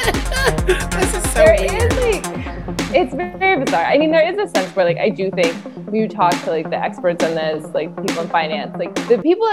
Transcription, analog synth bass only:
0.03 D#1
0.25 F1
0.36 G#1
0.47 F1
0.80 F1
0.92 F1
1.36 F1
1.68 F1
1.80 F2
2.02 G#1

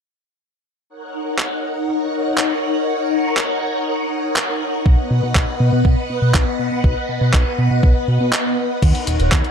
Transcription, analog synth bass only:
4.86 B1
5.11 B2
5.23 B2
5.35 B1
5.60 B2
5.73 B2
5.85 B1
6.10 B2
6.22 B2
6.35 B1
6.59 B2
6.72 B2
6.84 B1
7.09 B2
7.21 B2
7.34 B1
7.58 B2
7.71 B2
7.83 B1
8.08 B2
8.20 B2
8.82 D#2
9.07 D#1
9.20 D#1
9.32 D#2

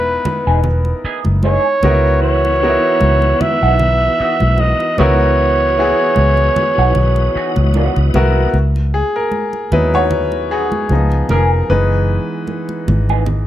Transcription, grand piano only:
Already playing: B3 D#4 E4 A#4 B4
1.83 B3 D#4 F#4 A#4
1.90 E4
2.62 B3 D#4 F#4 A#4
2.69 E4
4.98 B3 E4 F#4 A#4
5.78 B3 E4 F#4 G#4
8.14 B3 E4 F#4 A#4
8.94 G#4
9.16 A#4
9.73 F#3 B3 D#4 E4 B4
9.95 C#5
10.51 G#4
10.91 F3 B3 D#4
11.30 A#4
11.70 E3 G#3 B3 D#4 B4

